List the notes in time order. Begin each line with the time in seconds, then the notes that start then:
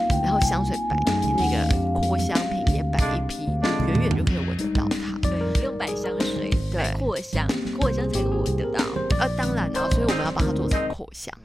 Already playing: A#3 C4 D#4 F4
0.10 D2 G5, kick, closed hi-hat, muted conga, low conga
0.42 C2 G#5, kick, closed hi-hat, muted conga
0.74 closed hi-hat, muted conga
0.91 D2
1.05 F#2 A3 C#4 D#4 G#4 G#5, snare, closed hi-hat, muted conga
1.22 C#2, closed hi-hat, high conga, low conga
1.38 D#2 F#5, open hi-hat, muted conga, high conga, low conga
1.56 F5
1.69 F2 G#3 C4 D4 G4, kick, closed hi-hat
2.03 closed hi-hat, muted conga
2.19 closed hi-hat, high conga
2.35 snare, closed hi-hat
2.51 high conga
2.67 D2, kick, closed hi-hat, muted conga, low conga
2.99 C2 D3 G#3 D4, kick, closed hi-hat, muted conga
3.30 closed hi-hat
3.47 D2
3.62 D3 G#3 C4 D4 F4, snare
3.79 C2, high conga, low conga
3.95 D#2, mid tom, muted conga, high conga, low conga
4.11 floor tom
4.27 F2, kick, crash, muted conga
4.59 G3 G#3 D#4, closed hi-hat, muted conga
4.75 G#2, kick, high conga
4.91 snare, closed hi-hat, muted conga
5.08 muted fingered electric bass stroke, high conga
5.23 F2 D5, kick, closed hi-hat, muted conga, low conga
5.41 A#4
5.55 kick, closed hi-hat
5.87 G#4, closed hi-hat
6.04 A#4
6.19 G3 G#3 D#4 C5, snare, closed hi-hat, muted conga
6.36 high conga, low conga
6.51 G#1, kick, open hi-hat, muted conga, high conga, low conga
6.84 closed hi-hat
7.16 closed hi-hat, muted conga
7.33 G#1, closed hi-hat, high conga
7.49 A#3 C4 G4, snare, closed hi-hat, muted conga
7.65 muted fingered electric bass stroke, snare, high conga
7.81 C2 C5, kick, closed hi-hat, low conga
7.98 G#4
8.14 G#1 G4, closed hi-hat
8.32 G#4
8.46 C2, closed hi-hat, muted conga
8.64 A#4
8.79 snare, closed hi-hat, muted conga
8.96 C5, high conga, low conga
9.10 A#1 D5, kick, open hi-hat, muted conga, high conga, low conga
9.43 D#3 G#3 C4, closed hi-hat, muted conga
9.75 C5, closed hi-hat
9.91 A#1, kick, closed hi-hat, high conga
10.07 G#3 C4 D#4, snare, closed hi-hat
10.24 muted fingered electric bass stroke, snare, high conga
10.40 D2 G#3 C4 D#4 A#4, kick, closed hi-hat, muted conga, low conga
10.71 G#3 C4 D#4 D#5, kick, closed hi-hat, muted conga